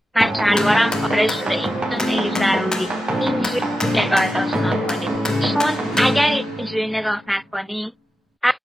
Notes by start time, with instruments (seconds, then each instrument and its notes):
0.20 nylon-string guitar A2 E3 A3 C#4 E4, muted nylon-string guitar stroke
0.39 nylon-string guitar C#4 E4
0.44 nylon-string guitar C#3 E3 A3 C#4 A4
0.48 nylon-string guitar C#3 E3 A3 C#4 A4
0.53 nylon-string guitar C#3 E3 A3 C#4 A4
0.57 nylon-string guitar A2 C#3 E3 A3 C#4 E4 A4, clap
0.75 nylon-string guitar E3 A3 C#4 A4, clap
0.92 nylon-string guitar A2 C#3 E3 A3 C#4 A4, muted nylon-string guitar stroke, clap
1.11 nylon-string guitar E3 A3 C#4 E4 A4, clap
1.29 muted nylon-string guitar stroke, clap
1.47 nylon-string guitar A3 C#4 E4, clap
1.65 nylon-string guitar F2 C3 F3 A3 C4 F4, muted nylon-string guitar stroke, clap
1.82 nylon-string guitar F3 A3 C4 F4, clap
1.91 nylon-string guitar A3 C4 F4 A4
1.96 nylon-string guitar A3 C4 F4 A4
2.00 nylon-string guitar F3 A3 C4 F4 A4, clap
2.19 nylon-string guitar C4 F4 A4, clap
2.35 nylon-string guitar F3 A3 C4 F4 A4, muted nylon-string guitar stroke, clap
2.54 nylon-string guitar F3 A3 C4 F4 A4, clap
2.72 muted nylon-string guitar stroke, clap
2.91 nylon-string guitar F3 A3 C4 F4, clap
3.08 nylon-string guitar A#2 D3 F3 A#3 D4 F4 A#4, clap
3.27 nylon-string guitar F3 A#3 D4 F4 A#4, clap
3.44 muted nylon-string guitar stroke, clap
3.63 nylon-string guitar F3 A#3 D4 F4 A#4, clap
3.81 nylon-string guitar A#2 D3 F3 A#3 D4 F4 A#4, clap
3.99 nylon-string guitar F3 A#3 D4 F4 A#4, clap
4.17 muted nylon-string guitar stroke, clap
4.35 nylon-string guitar F3 A#3 D4 F4 A#4, clap
4.53 nylon-string guitar A2 C#3 E3 A3 C#4 E4 A4, clap
4.71 nylon-string guitar E3 A3 C#4 E4 A4, clap
4.89 muted nylon-string guitar stroke, clap
5.07 nylon-string guitar A3 C#4 E4 A4, clap
5.12 nylon-string guitar E3
5.25 nylon-string guitar A2 C#3 E3 A3 C#4 E4 A4, clap
5.43 nylon-string guitar E3 A3 C#4 E4, clap
5.61 muted nylon-string guitar stroke, clap
5.79 nylon-string guitar E3 A3 C#4 E4 A4, clap
5.84 nylon-string guitar C#3 E3 A3 C#4 A4
5.88 nylon-string guitar C#3 E3 A3 C#4 A4
5.92 nylon-string guitar C#3 E3 A3 C#4 A4
5.97 nylon-string guitar A2 C#3 E3 A3 C#4 E4 A4, clap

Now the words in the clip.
من شلوارم پاره شده. این خیلی ضروری. اینجوری نگاه داستان کنید. چون اگر اینجوری نگاه نکنیم